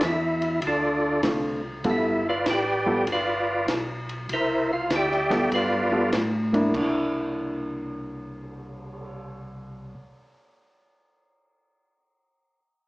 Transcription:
0.01 0.60 E2 loud
0.01 0.60 E5 medium
0.01 kick soft
0.01 snare medium
0.01 hi-hat pedal medium
0.01 ride medium
0.06 0.60 E4 medium
0.42 ride soft
0.62 1.22 D2 medium
0.62 kick soft
0.62 ride medium
0.67 1.22 D4 medium
0.67 1.22 F4 medium
0.67 1.22 A4 medium
0.67 1.22 D5 medium
1.23 1.83 C2 loud
1.23 1.60 D3 medium
1.23 1.60 A3 medium
1.23 1.61 C4 medium
1.23 1.61 F4 medium
1.23 kick soft
1.23 snare medium
1.23 hi-hat pedal medium
1.23 ride medium
1.84 2.44 G1 medium
1.84 2.22 G3 medium
1.84 2.22 B3 medium
1.84 2.22 F4 medium
1.84 2.22 A4 medium
1.84 kick soft
1.84 ride medium
1.90 2.28 E4 medium
1.90 2.27 E5 medium
2.29 2.47 F4 medium
2.29 2.47 B4 medium
2.29 2.47 D5 medium
2.29 2.47 F5 medium
2.46 3.05 A1 loud
2.46 3.05 G4 medium
2.46 3.05 G5 medium
2.46 kick soft
2.46 snare medium
2.46 hi-hat pedal medium
2.46 ride medium
2.50 3.06 B4 medium
2.50 3.05 D5 medium
2.86 3.05 G3 medium
2.86 3.05 B3 medium
2.86 3.05 F4 medium
2.86 3.05 A4 medium
3.07 3.67 G1 medium
3.07 kick soft
3.07 ride medium
3.12 3.67 F4 medium
3.12 3.67 B4 medium
3.12 3.67 D5 medium
3.12 3.67 F5 loud
3.68 4.28 B1 loud
3.68 kick soft
3.68 snare medium
3.68 hi-hat pedal medium
3.68 ride medium
4.09 ride soft
4.29 4.89 C2 loud
4.29 4.71 A#4 medium
4.29 4.71 C5 medium
4.29 kick soft
4.29 ride medium
4.33 4.72 E4 medium
4.33 4.72 E5 medium
4.73 4.92 F4 medium
4.73 4.91 F5 loud
4.90 5.50 D2 medium
4.90 kick soft
4.90 snare medium
4.90 hi-hat pedal medium
4.90 ride medium
4.95 5.51 G4 medium
4.95 5.51 D5 medium
4.95 5.50 E5 medium
4.95 5.50 G5 loud
5.11 snare soft
5.30 5.88 G3 medium
5.30 5.88 B3 medium
5.30 5.89 F4 medium
5.30 5.89 A4 medium
5.30 snare soft
5.30 ride medium
5.52 6.11 G2 medium
5.52 6.11 F4 medium
5.52 6.10 B4 medium
5.52 6.11 D5 medium
5.52 6.11 F5 loud
5.52 kick soft
5.52 ride medium
5.92 6.10 G3 medium
5.92 6.11 B3 medium
5.92 6.11 F4 medium
5.92 6.11 A4 medium
6.13 6.72 A2 loud
6.13 kick soft
6.13 snare medium
6.13 hi-hat pedal medium
6.13 ride medium
6.53 6.68 A#3 medium
6.53 6.72 D4 medium
6.53 6.72 E4 medium
6.53 ride soft
6.69 10.66 A#3 medium
6.74 9.95 C2 medium
6.74 10.70 D4 medium
6.74 kick medium
6.74 crash medium
6.81 10.72 E4 medium
7.15 cymbal swell soft

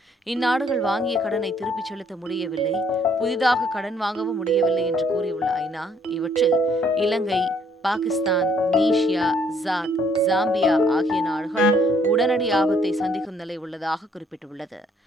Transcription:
0.36 0.57 E4 soft
0.68 0.88 C#5 medium
0.84 1.04 F#5 soft
1.00 1.20 C#5 soft
1.15 1.36 E5 medium
1.31 1.52 A4 medium
1.62 1.83 A5 medium
2.26 2.46 E4 soft
2.57 2.78 C#5 medium
2.73 2.94 F#5 soft
2.89 3.09 C#5 medium
3.05 3.25 E5 medium
3.20 3.41 A4 medium
3.52 3.73 A5 medium
4.15 4.36 E4 medium
4.47 4.67 B4 medium
4.62 4.83 E5 medium
4.78 4.99 B4 medium
4.94 5.15 D#5 medium
5.09 5.30 G#4 medium
5.42 5.62 F#5 medium
6.05 6.25 E4 medium
6.36 6.57 B4 medium
6.52 6.73 E5 medium
6.68 6.88 B4 medium
6.83 7.04 D#5 medium
7.00 7.20 G#4 medium
7.32 7.52 F#5 medium
7.94 8.15 E4 medium
8.10 8.30 C#5 medium
8.26 8.46 C#5 medium
8.41 8.62 F#5 medium
8.58 8.78 C#5 medium
8.73 8.94 D#4 medium
8.73 8.94 E5 medium
8.90 9.10 A4 medium
9.21 9.41 A5 medium
9.84 10.04 E4 medium
9.99 10.20 C#5 medium
10.15 10.36 C#5 medium
10.31 10.51 F#5 medium
10.47 10.67 C#5 medium
10.63 10.83 D#4 medium
10.63 10.83 E5 medium
10.79 10.99 A4 medium
11.10 11.30 A5 medium
11.57 11.69 G#3 medium
11.57 11.78 B4 medium
11.73 11.94 E4 medium
11.73 11.94 C#5 medium
11.89 12.10 B4 medium
12.05 12.25 B4 medium
12.21 12.41 E5 medium
12.37 12.57 B4 medium
12.52 12.73 D#4 medium
12.52 12.73 D#5 medium
12.68 12.89 G#4 medium
13.00 13.20 F#5 medium

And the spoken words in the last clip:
இந்நாடுகள் வாங்கிய கடனை திருப்பிச் செலுத்த முடியவில்லை புதிதாக கடன் வாங்கவும் முடியவில்லை என்று கூறியுள்ள ஐநா இவற்றில் இலங்கை பாகிஸ்தான் நீஷியா ஜாத் ஜாம்பியா ஆகிய நாடுகள் உடனடி ஆபத்தை சந்திக்கும் நிலை உள்ளதாக குறிப்பிட்டுள்ளது.